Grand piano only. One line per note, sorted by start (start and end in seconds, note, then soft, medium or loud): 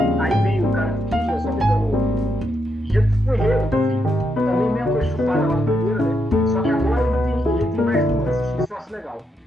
0.00 0.60 C#3 medium
0.00 0.60 F3 medium
0.00 0.60 G3 medium
0.00 0.60 C4 medium
0.00 0.29 F5 medium
0.31 0.47 G5 loud
0.63 1.09 G3 medium
0.63 1.10 A#3 medium
0.63 1.10 C4 medium
1.12 1.28 F5 medium
1.28 1.58 G5 medium
1.44 1.59 G3 soft
1.44 1.59 A#3 soft
1.44 1.59 C4 medium
1.61 1.71 G#5 loud
1.92 2.39 G3 medium
1.92 2.39 A#3 medium
1.92 2.39 C4 medium
3.39 3.66 D#3 medium
3.39 3.66 D#4 medium
3.39 3.66 G4 medium
3.72 3.98 C3 medium
3.72 3.98 C4 medium
3.72 3.98 C5 medium
4.04 4.31 D#3 medium
4.04 4.31 D#4 medium
4.04 4.31 G4 medium
4.36 4.49 B2 medium
4.36 4.49 B3 medium
4.36 4.50 B4 medium
4.52 4.79 B2 medium
4.52 4.79 B3 medium
4.52 4.79 B4 medium
4.85 5.12 D3 medium
4.85 5.12 D4 medium
4.85 5.12 F#4 medium
5.18 5.31 B2 medium
5.18 5.31 B3 medium
5.18 5.32 B4 medium
5.34 5.61 D3 medium
5.34 5.61 D4 medium
5.34 5.61 E4 medium
5.67 5.93 A2 medium
5.67 5.93 A3 medium
5.67 5.93 A4 medium
5.99 6.25 C#3 medium
5.99 6.26 C#4 medium
5.99 6.26 E4 medium
6.31 6.58 A2 medium
6.31 6.58 A3 medium
6.31 6.58 A4 medium
6.64 6.91 C#3 medium
6.64 6.91 C#4 medium
6.64 6.91 E4 medium
6.96 7.10 B2 medium
6.96 7.10 B3 medium
6.96 7.10 B4 medium
7.13 7.39 B2 medium
7.13 7.39 B3 medium
7.13 7.39 B4 medium
7.45 7.72 E3 medium
7.45 7.72 E4 medium
7.45 7.72 G#4 medium
7.78 7.91 A#2 medium
7.78 7.91 A#3 medium
7.78 7.91 A#4 medium
7.94 8.20 D3 medium
7.94 8.20 D4 medium
7.94 8.21 E4 medium
8.26 8.53 B2 medium
8.26 8.53 B3 medium
8.26 8.53 B4 medium
8.58 8.66 D#3 medium
8.58 8.66 D#4 medium
8.58 8.66 F#4 medium